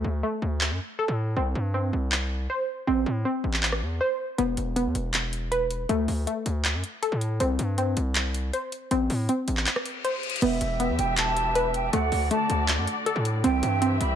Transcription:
Already playing: A3
0.04 D2
0.23 A3
0.42 D2
0.61 clap
0.70 F#2
0.99 A4
1.08 A2
1.36 C2 C4
1.55 G2
1.74 C4
1.93 C2
2.12 clap
2.50 C5
2.87 A1 C4
3.06 A2
3.25 C4
3.44 A1
3.54 clap
3.63 clap
3.72 cross-stick
3.82 E2
4.01 C5
4.38 E1 B3, closed hi-hat
4.57 E1, closed hi-hat
4.76 B3, closed hi-hat
4.86 E2
4.95 E1, closed hi-hat
5.14 clap, closed hi-hat
5.33 closed hi-hat
5.51 B4, closed hi-hat
5.71 closed hi-hat
5.89 D2 A3, closed hi-hat
6.08 D2, open hi-hat
6.27 A3, closed hi-hat
6.46 D2, closed hi-hat
6.65 clap, closed hi-hat
6.74 F#2
6.84 closed hi-hat
7.02 A4, closed hi-hat
7.12 A2
7.21 closed hi-hat
7.40 C2 C4, closed hi-hat
7.59 G2, closed hi-hat
7.78 C4, closed hi-hat
7.97 C2, closed hi-hat
8.15 clap, closed hi-hat
8.34 closed hi-hat
8.53 C5, closed hi-hat
8.72 closed hi-hat
8.91 A1 C4, closed hi-hat
9.10 A2, open hi-hat
9.29 C4, closed hi-hat
9.48 A1, closed hi-hat
9.57 clap
9.66 clap, closed hi-hat, reverse cymbal
9.76 cross-stick
9.86 closed hi-hat
10.04 C5, closed hi-hat
10.23 closed hi-hat
10.30 closed hi-hat
10.36 closed hi-hat
10.42 E1 E3 B3 G4 E5, closed hi-hat, crash
10.61 E1, closed hi-hat
10.80 B3, closed hi-hat
10.89 E2
10.98 E1 G5, closed hi-hat
11.17 A5, clap, closed hi-hat
11.37 closed hi-hat
11.55 B4, closed hi-hat
11.74 G5, closed hi-hat
11.93 D2 D3 A3 F#4 D5 F#5, closed hi-hat
12.12 D2, open hi-hat
12.31 A3 A5, closed hi-hat
12.50 D2, closed hi-hat
12.68 clap, closed hi-hat
12.78 F#2
12.87 closed hi-hat
13.06 A4, closed hi-hat
13.16 A2
13.25 closed hi-hat
13.44 C2 E3 C4 G4 E5 G5, closed hi-hat
13.63 G2, closed hi-hat
13.82 C4, closed hi-hat
14.00 C2 B5, closed hi-hat

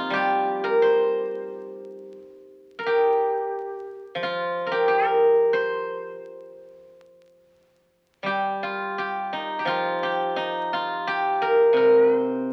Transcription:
Already playing: F3 A#3 C4 D#4 F4 G4
0.10 G3 G4
0.64 A#4
0.82 C5
2.79 A#4
2.86 G4
4.15 F3
4.23 F4
4.66 A#4
4.72 G4
4.88 A#4
5.53 C5
8.23 G3 G4
8.63 F4
8.98 G4
9.33 D#4
9.59 G4
9.65 F3 F4
10.03 G4
10.36 D#4
10.73 F4
11.07 G4
11.42 A#4
11.73 C3 A#4
12.01 B4
12.16 C5

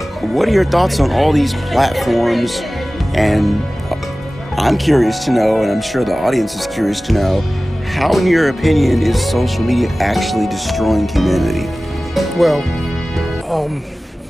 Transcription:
Already playing: F#1 F#3 C#4 B4
0.00 C#5, cross-stick
0.49 C#2 B4, floor tom
0.98 F#1 C#5, kick, floor tom
1.49 B4
1.75 floor tom
1.99 C#5, cross-stick
2.49 B4
2.75 floor tom
3.00 F#1 C#3, kick, floor tom
3.50 B4
3.76 floor tom
4.01 C#5, cross-stick
4.52 C#2 B4 G#5, floor tom
5.03 C#5 F#5
5.29 F#5
5.55 B4 E5
5.81 D#5
6.07 C#5 D#5
6.59 B4 C#5
7.09 F#1 F#3 G#3 A#3 F#4, kick, floor tom, crash
7.87 floor tom
8.12 F#4 G#4 A#4, snare, tambourine
8.63 F#1 A#4, floor tom
9.14 F#1 F#4 G#4 A#4 C#5, kick, floor tom
9.89 floor tom
10.14 F#4 G#4 A#4 F#5, snare, tambourine
10.65 E5, floor tom
10.91 floor tom
11.15 E1 E3 B3 G#4 D#5, kick, floor tom
11.91 floor tom
12.15 E4 G#4 B4 C#5, snare, tambourine
12.66 E1, floor tom
13.16 E1 E4 G#4 B4, floor tom

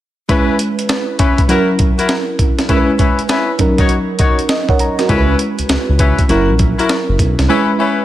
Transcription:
0.29 G#3 C#4 E4 B4, kick, closed hi-hat
0.59 closed hi-hat
0.79 closed hi-hat
0.89 snare, closed hi-hat
1.19 C#4 E4 B4, kick, closed hi-hat
1.38 kick, closed hi-hat
1.48 F#3 C#4 E4 F#4 A#4, closed hi-hat
1.79 kick, closed hi-hat
1.98 E4 F#4 A#4, closed hi-hat
2.09 snare, closed hi-hat
2.39 kick, closed hi-hat
2.59 snare, closed hi-hat
2.69 G#3 C#4 E4 A#4 B4, kick, closed hi-hat
2.77 B4
2.99 C#4 E4 B4, kick, closed hi-hat
3.19 closed hi-hat
3.29 C#4 E4 B4, snare, closed hi-hat
3.59 F#3 C#4 D#4 A#4, kick, closed hi-hat
3.78 D#4 F#4 C#5, kick, closed hi-hat
3.89 closed hi-hat
4.19 D#4 F#4 C#5, kick, closed hi-hat
4.39 closed hi-hat
4.49 D#5, snare, closed hi-hat
4.69 A#4 C#5 F#5, kick
4.79 A#5, closed hi-hat
4.99 F#4 A#4, snare, closed hi-hat
5.09 C#2 G#3 C#4 E4 A#4 B4, kick, closed hi-hat
5.18 B4
5.39 closed hi-hat
5.59 C#2, closed hi-hat
5.69 C#2, snare, closed hi-hat
5.89 C#2
5.99 C#4 E4 B4, kick, closed hi-hat
6.19 kick, closed hi-hat
6.29 F#1 F#3 C#4 E4 F#4 A#4, closed hi-hat
6.49 A#1
6.59 kick, closed hi-hat
6.78 E4 F#4 A#4, closed hi-hat
6.89 snare, closed hi-hat
7.09 F#1
7.19 B1, kick, closed hi-hat
7.39 C2, snare, closed hi-hat
7.49 G#3 C#4 E4 B4
7.79 C#4 E4 B4

